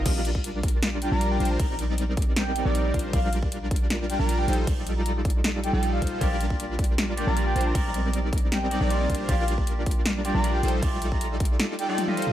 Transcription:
<<
  \new Staff \with { instrumentName = "Soft synth lead" } { \time 4/4 \key bes \major \tempo 4 = 156 f''16 f''16 r2 g''16 bes''8 g''16 g''16 bes''16 | bes''16 bes''16 r4. g''8. d''8. r8 | f''16 f''16 r2 g''16 bes''8 g''16 g''16 r16 | r8. bes''8 r4 r16 g''16 g''8 f''8. |
f''16 f''16 r2 g''16 bes''8 g''16 g''16 bes''16 | bes''16 bes''16 r4. g''8. d''8. r8 | f''16 f''16 r2 g''16 bes''8 g''16 g''16 r16 | r8. bes''8 r4 r16 g''16 g''8 f''8. | }
  \new Staff \with { instrumentName = "Clean electric guitar" } { \time 4/4 \key bes \major r1 | r1 | r1 | r1 |
<bes f' g' d''>2~ <bes f' g' d''>8 <bes f' g' d''>8 <bes f' g' d''>4 | <c' ees' bes' d''>2~ <c' ees' bes' d''>8 <c' ees' bes' d''>8 <bes f' g' d''>4 | <bes f' g' d''>2~ <bes f' g' d''>8 <bes f' g' d''>8 <a f' g' d''>4 | <a f' g' d''>2~ <a f' g' d''>8 r16 <a f' g' d''>8 <a f' g' ees''>8. | }
  \new Staff \with { instrumentName = "Supersaw synth" } { \time 4/4 \key bes \major <g d' f' bes' d''>2~ <g d' f' bes' d''>8. <g d' f' bes' d''>8. <g d' f' bes' c''>8 | <g c' ees' bes' d''>2~ <g c' ees' bes' d''>8. <g c' ees' bes' d''>8. <g d' f' bes' c''>8 | <g d' f' bes' d''>2~ <g d' f' bes' d''>8. <g d' f' bes' d''>8. <g ees' f' a' c''>8 | <g ees' f' a' d''>2~ <g ees' f' a' d''>8. <g ees' f' a' d''>8. <g ees' f' a' c''>8 |
<g d' f' bes' d''>2~ <g d' f' bes' d''>8. <g d' f' bes' d''>8. <g d' f' bes' c''>8 | <g c' ees' bes' d''>2~ <g c' ees' bes' d''>8. <g c' ees' bes' d''>8. <g d' f' bes' c''>8 | <g d' f' bes' d''>2~ <g d' f' bes' d''>8. <g d' f' bes' d''>8. <g ees' f' a' c''>8 | <g ees' f' a' d''>2~ <g ees' f' a' d''>8. <g ees' f' a' d''>8. <g ees' f' a' c''>8 | }
  \new Staff \with { instrumentName = "808-style bass" } { \clef bass \time 4/4 \key bes \major bes,,2~ bes,,8. bes,,8. bes,,8 | bes,,2~ bes,,8. bes,,8. bes,,8 | bes,,2~ bes,,8. bes,,8. bes,,8 | bes,,2~ bes,,8. bes,,8. bes,,8 |
bes,,2~ bes,,8. bes,,8. bes,,8 | bes,,2~ bes,,8. bes,,8. bes,,8 | bes,,2~ bes,,8. bes,,8. bes,,8 | bes,,2 r2 | }
  \new DrumStaff \with { instrumentName = "Drums" } \drummode { \time 4/4 <cymc hh bd>8 hh16 bd16 hh8 <hh bd>32 hh16. <hh sn>8 hh8 hh8 hh32 hh16. | <cymc hh bd>8 hh8 hh8 <hh bd>32 hh16. <hh sn>8 hh8 hh8 <hh bd>32 hh16. | <cymc hh bd>8 hh16 bd16 hh8 <hh bd>32 hh16. <hh sn>8 hh8 hh8 hh32 hh16. | <cymc hh bd>8 hh8 hh8 <hh bd>32 hh16. <hh sn>8 hh8 hh8 <hh bd>32 hh16. |
<cymc hh bd>8 hh16 bd16 hh8 <hh bd>32 hh16. <hh sn>8 hh8 hh8 hh32 hh16. | <cymc hh bd>8 hh8 hh8 <hh bd>32 hh16. <hh sn>8 hh8 hh8 <hh bd>32 hh16. | <cymc hh bd>8 hh16 bd16 hh8 <hh bd>32 hh16. <hh sn>8 hh8 hh8 hh32 hh16. | <cymc hh bd>8 hh16 bd16 hh8 <hh bd>32 hh16. <hh sn>8 hh8 <hh tommh>16 tommh16 hh32 hh32 toml16 | }
>>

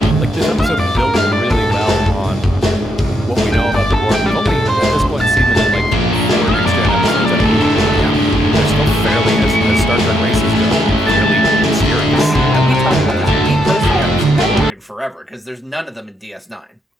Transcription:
<<
  \new Staff \with { instrumentName = "Lead electric guitar" } { \time 4/4 \key d \minor \tempo 4 = 163 r4. f''8 d''8 bes'8 f''8 d''8 | a'8 a'4 r2 r8 | r4. g''8 d''8 a'8 g''8 d''8 | a'8 c''4 r8 a''4 a''8 c'''8 |
r4. f''8 d''8 bes'8 f''8 d''8 | a'8 a'4 r2 r8 | r8 cis'''2. r8 | r2 a''8 a''4 r8 |
r4 <a' d''>8 <a' d''>8 <g' c''>8 <g' c''>8 <f' a'>8 <f' a'>8 | a'2 r4 g'8 a'8 | }
  \new Staff \with { instrumentName = "Distorted electric guitar" } { \clef bass \time 4/4 \key d \minor r1 | r1 | r1 | r1 |
<bes, f bes>8 <bes, f bes>8 <bes, f bes>8 <bes, f bes>8 <bes, f bes>8 <bes, f bes>8 <bes, f bes>8 <bes, f bes>8 | <d, a, d>8 <d, a, d>8 <d, a, d>8 <d, a, d>8 <d, a, d>8 <d, a, d>8 <d, a, d>8 <d, a, d>8 | <a, e a>8 <a, e a>8 <a, e a>8 <a, e a>8 <a, e a>8 <a, e a>8 <a, e a>8 <a, e a>8 | <a, e a>8 <a, e a>8 <a, e a>8 <a, e a>8 <a, e a>8 <a, e a>8 <a, e a>8 <a, e a>8 |
<d, d>4 r8 <c c'>4. d,8 r8 | <d, d>8 d,8 r8 <f, f>4 d,8 <a, a>8 <d, d>8 | }
  \new Staff \with { instrumentName = "Fingered electric bass" } { \clef bass \time 4/4 \key d \minor bes,,4 d,4 f,4 g,4 | d,,4 f,,4 c,8 f,,8 f,,8 d,,8 | c,4 e,,4 g,,4 a,,4 | c,4 e,,4 bes,,8 e,,8 e,,8 e,,8 |
bes,,4 d,4 f,4 cis,4 | d,,4 f,,4 c,8 f,,8 f,,8 g,,8 | a,,4 cis,4 e,4 f,4 | a,,4 cis,4 g,,8 cis,8 cis,8 cis,8 |
d,,4 r8 c,4. d,,8 r8 | d,,8 d,,8 r8 f,,4 d,,8 a,,8 d,,8 | }
  \new DrumStaff \with { instrumentName = "Drums" } \drummode { \time 4/4 <hho bd>8. sn16 <hho sn>8 bd8 hho8 bd8 <hho sn>4 | <hho bd>8 sn16 sn16 <hho sn>8 bd8 hho8 bd8 <hho sn>4 | <hho bd>4 <hho sn>8 bd8 hho8 bd8 <hho sn>4 | <hho bd>8 sn8 <hho sn>8 bd8 hho8 bd8 <hho sn>4 |
<cymc bd>4 <hho sn>8 bd8 hho8 bd8 <hho sn>4 | <hho bd>8 sn16 sn16 <hho sn>8 bd8 hho8 bd8 <hho sn>4 | <hho bd>8 sn8 <hho sn>8 bd8 hho8 bd8 <hho sn>4 | <hho bd>8 sn16 sn16 <hho sn>8 bd8 sn4 sn8 sn8 |
<cymc bd>8 cymr8 <cymr sn>8 <bd cymr sn>8 cymr8 cymr8 <cymr sn>8 cymr8 | <bd cymr>8 cymr8 <cymr sn>8 <bd cymr>8 cymr8 cymr8 <cymr sn>8 <bd cymr>8 | }
>>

